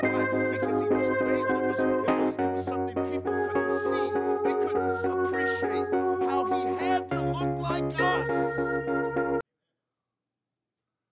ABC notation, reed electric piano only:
X:1
M:4/4
L:1/8
Q:1/4=102
K:Gblyd
V:1 name="Reed electric piano"
[CEGAe] [CEGAe] [CEGAf] [CEGAe] [CEGAe] [CEGAg] [CEGAe] [CEGAe] | [DGBg] [DGBg] [DGBe] [DGBg] [DGBd] [DGBc] [DGBg] [DGBg] | [DGBg] [DGBg] [DGBg] [DGBg] [DGBg] [DGBg] [DGBg] [DGBg] | [DFAf] [DFAf] [DFAe] [DFAc] [DFAf] [DFAf] [DFAf] [DFAf] |]
V:2 name="Reed electric piano" clef=bass
A,,8 | G,,8 | G,,8 | [D,,D,]8 |]